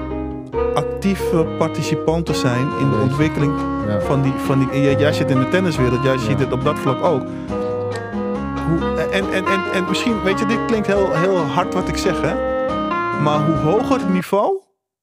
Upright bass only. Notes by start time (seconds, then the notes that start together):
Already playing: C2
0.31 F2
0.53 C#2
0.75 C#2
1.40 G#1
2.06 C#2
2.27 F#2
2.49 F#2
3.14 C#2
3.79 F#2
4.01 D#2
4.22 D#2
4.87 G#1
5.52 G#1
5.74 C#2
5.95 C#2
6.61 G#1
7.26 C#2
7.48 G#1
7.69 G#1
8.35 C#2
9.00 C#2
9.22 F#2
10.09 C#2
10.29 C#2
10.73 F#2
10.95 F2
11.81 C2
12.04 C2
12.47 F2
12.68 A#1
13.55 F2
13.77 F2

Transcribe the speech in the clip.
actieve participanten zijn in de ontwikkeling ja. van die, van die jij, jij zit in de tenniswereld, jij Ja. ziet het op dat vlak ook. Hoe, en, en, en, en misschien, weet je, dit klinkt heel, heel hard wat ik zeg, hè? Maar hoe hoger het niveau,